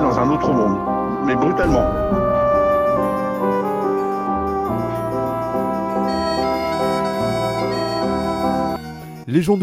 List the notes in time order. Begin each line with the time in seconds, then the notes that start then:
Already playing: C2
0.00 C4 D#4 F4
0.43 G3 C4 D#4
0.86 G3 C4 D#4 G4
1.28 C4 D#4
1.69 G3 C4 D#4 D#5
2.11 B1 D5
2.53 D4 G4
2.97 G3 D4 G4 C5
3.40 G3 D4 G4 B4
3.63 G#4
3.84 D4 G4
4.27 G3 D4 G4
4.69 A#1 E4
5.12 C4 G4
5.53 G3 C4 G4
5.95 G3 C4 G4
6.37 C4 G4
6.79 G3 C4 G4
7.20 A#1
7.61 C4 G4
8.02 G3 C4 G4
8.43 G3 C4 G4